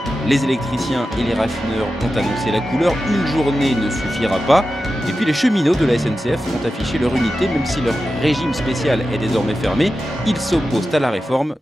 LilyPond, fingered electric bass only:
\new Staff \with { instrumentName = "Fingered electric bass" } { \clef bass \time 4/4 \key b \minor \tempo 4 = 84 d,,8 r16 b,,,8 r16 e,,4~ e,,16 b,,,8. b,,,8 | b,,,4. d,,8. b,,,8 b,,,16 r4 | d,,8 r16 b,,,8 r16 e,,4~ e,,16 b,,,8. b,,,8 | b,,,4. d,,8. b,,,8 b,,,16 r4 | }